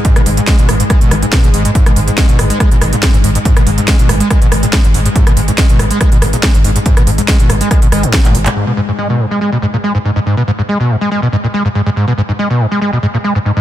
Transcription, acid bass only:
X:1
M:4/4
L:1/16
Q:1/4=141
K:G#m
V:1 name="Acid bass" clef=bass
G,, B,, G,, G,, G, B,, G,, G,, G, B,, G, G,, B,, B,, G,, G,, | G,, B,, G,, G,, G, B,, G,, G, G, B,, G,, A,, G, G,, G,, G,, | G,, B,, G,, G,, G, B,, G,, G, G, B,, G,, A,, G, G,, G,, G,, | G,, B,, G,, G,, G, B,, G,, G, G, B,, G,, A,, G, G,, G,, G,, |
G,, B,, G,, G,, G, B,, G,, G, z B,, G, G,, G, A,, B,, A,, | G,, B,, G,, G,, G, B,, G,, G, G, B,, G,, A,, G, G,, G,, G,, | G,, B,, G,, G,, G, B,, G,, G, G, B,, G,, A,, G, G,, G,, G,, | G,, B,, G,, G,, G, B,, G,, G, G, B,, G,, A,, G, G,, G,, G,, |]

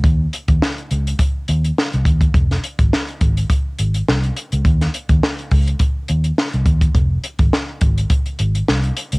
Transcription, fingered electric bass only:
X:1
M:4/4
L:1/16
Q:"Swing 16ths" 1/4=104
K:Fm
V:1 name="Fingered electric bass" clef=bass
E,,2 z E,, z2 D,,2 z2 E,,2 z C,, E,,2 | F,,,2 z A,,, z2 A,,,2 z2 A,,,2 C,,2 z D,, | E,,2 z E,, z2 D,,2 z2 E,,2 z C,, E,,2 | F,,,2 z A,,, z2 A,,,2 z2 A,,,2 C,,2 z D,, |]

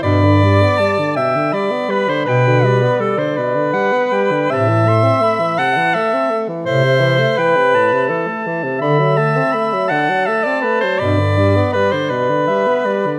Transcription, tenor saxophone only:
X:1
M:3/4
L:1/16
Q:1/4=82
K:G
V:1 name="Tenor saxophone" clef=bass
B,, D, G, B, G, D, B,, D, G, B, G, D, | B,, D, G, B, G, D, B,, D, G, B, G, D, | C, E, A, C A, E, C, E, A, C A, E, | A,, C, E, A, E, C, A,, C, E, A, E, C, |
D, F, A, C A, F, D, F, A, C A, F, | B,, D, G, B, G, D, B,, D, G, B, G, D, |]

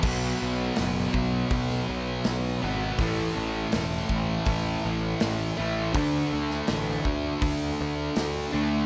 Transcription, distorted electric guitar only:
X:1
M:4/4
L:1/8
Q:1/4=81
K:Bm
V:1 name="Distorted electric guitar" clef=bass
[B,,F,B,]6- [B,,F,B,] [B,,F,B,] | [A,,E,A,]6- [A,,E,A,] [A,,E,A,] | [D,A,D]6- [D,A,D] [D,A,D] |]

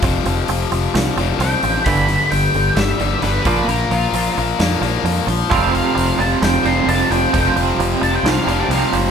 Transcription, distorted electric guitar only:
X:1
M:4/4
L:1/8
Q:1/4=132
K:Flyd
V:1 name="Distorted electric guitar" clef=bass
[F,,C,F,]4- [F,,C,F,] [F,,C,F,] [F,,C,F,]2 | [G,,D,G,]4- [G,,D,G,] [G,,D,G,] [G,,D,G,] [_B,,F,_B,]- | [_B,,F,_B,]4 [B,,F,B,] [B,,F,B,]2 z | [F,,C,F,]4- [F,,C,F,] [F,,C,F,] [F,,C,F,]2 |
[F,,C,F,]4- [F,,C,F,] [F,,C,F,] [F,,C,F,]2 |]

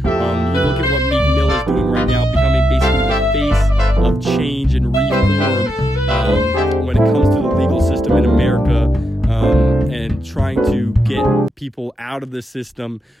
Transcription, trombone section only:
X:1
M:4/4
L:1/8
Q:"Swing" 1/4=209
K:C
V:1 name="Trombone section"
z8 | z8 | z8 | z8 |
z8 | z4 z [D,^G,^B,=G]2 z | [G,A,CE] [G,A,CD]2 [E,G,A,C]2 [G,A,CE]3 | [F,G,_B,D] [F,A,CE] [F,G,B,D]4 z2 |
z8 | z4 z [F,CD_A]2 z |]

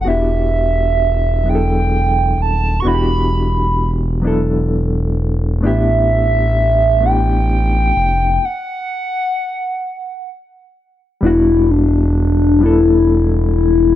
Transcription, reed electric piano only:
X:1
M:6/8
L:1/8
Q:3/8=43
K:Em
V:1 name="Reed electric piano"
[B,DEFG]2 z [F,B,DE^GA]2 z | [B,DEFG]2 z [F,B,DEA]2 z | [A,B,DEG]2 z [A,B,DEG]2 z | z6 |
[G,B,DEF]2 z [G,B,DEA]2 z |]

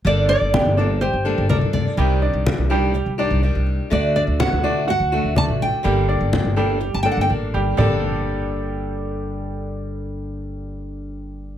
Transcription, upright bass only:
X:1
M:4/4
L:1/16
Q:1/4=124
K:Gm
V:1 name="Upright bass" clef=bass
G,,,3 G,,,2 G,,,4 G,,,2 G,,,2 G,,2 z | C,,3 C,,2 C,,4 C,,2 C,,2 C,,2 z | D,,3 D,,2 D,,4 D,,2 D,,2 A,,,2 z | G,,,3 G,,,2 G,,,4 G,,,2 G,,, A,,,2 G,,,2 |
G,,,16- | G,,,16 |]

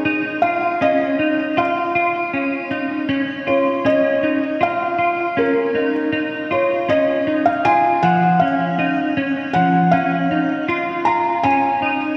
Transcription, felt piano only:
X:1
M:4/4
L:1/16
Q:1/4=79
K:Db
V:1 name="Felt piano"
z2 f2 e4 f6 z2 | z2 d2 e4 f4 B3 z | z2 d2 e3 f a2 g2 f3 z | z2 g2 f4 z2 b2 a4 |]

